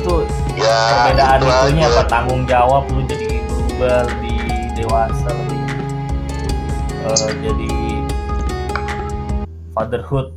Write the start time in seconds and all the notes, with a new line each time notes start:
Already playing: C#3 G#3 E4 G#4
0.04 closed hi-hat
0.09 C#2 G#4, kick, closed hi-hat
0.29 C#3, kick, open hi-hat
0.39 kick
0.49 F#4, closed hi-hat
0.69 G#4, closed hi-hat
0.89 clap, closed hi-hat
1.09 C#2 C#6, kick, closed hi-hat
1.29 C#2 G#4, kick, closed hi-hat
1.49 closed hi-hat
1.69 C#2 C3 D#4 G#4, kick, closed hi-hat
1.89 C#2 D#6, kick
1.99 kick
2.09 F#4, closed hi-hat
2.29 G#4, cross-stick, closed hi-hat
2.49 clap, closed hi-hat
2.59 cross-stick
2.69 closed hi-hat
2.89 C#2, kick, closed hi-hat
3.09 A4, closed hi-hat
3.14 closed hi-hat
3.19 closed hi-hat
3.24 closed hi-hat
3.29 C#2 G#4, kick, closed hi-hat
3.49 C#2, kick, open hi-hat
3.59 kick
3.69 F#4, closed hi-hat
3.89 G#4, closed hi-hat
3.94 closed hi-hat
3.99 closed hi-hat
4.04 closed hi-hat
4.09 clap, closed hi-hat
4.29 C#2, kick, closed hi-hat
4.39 clap
4.49 C#2 G#4 F#5, kick, closed hi-hat
4.56 closed hi-hat
4.63 closed hi-hat
4.69 G#5, closed hi-hat
4.76 G#2, closed hi-hat
4.83 closed hi-hat
4.89 C#2 C#3 G#3 E4 G#4, kick, closed hi-hat
5.09 C#3 D#6, kick
5.19 kick
5.29 E3 F#4, closed hi-hat
5.49 C#4 G#4, cross-stick, closed hi-hat
5.69 C#3, clap, closed hi-hat
5.79 cross-stick
5.89 C#3, closed hi-hat
6.09 C#2 C#4, kick, closed hi-hat
6.29 A4, closed hi-hat
6.34 closed hi-hat
6.39 closed hi-hat
6.44 closed hi-hat
6.49 C#2 C#3 G#4, kick, closed hi-hat
6.69 C#3, kick, open hi-hat
6.79 kick
6.89 E3 F#4, closed hi-hat
7.09 C#4 G#4, closed hi-hat
7.29 C#3, clap, closed hi-hat
7.49 C#2 C#3 C#6, kick, closed hi-hat
7.69 C#2 C#4 G#4, kick, closed hi-hat
7.89 closed hi-hat
8.09 C#2 C3 D#4 G#4, kick, closed hi-hat
8.29 C#2 D#6, kick
8.39 C#2, kick
8.49 C3 F#4, closed hi-hat
8.69 G#3 G#4, cross-stick, closed hi-hat
8.89 C#2, clap, closed hi-hat
8.99 cross-stick
9.10 C#2, closed hi-hat
9.29 C#2 G#3, kick, closed hi-hat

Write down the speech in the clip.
tuh Ya, perbedaan itu itunya aja. apa tanggung jawab lu jadi berubah lebih dewasa lebih eh, jadi fatherhood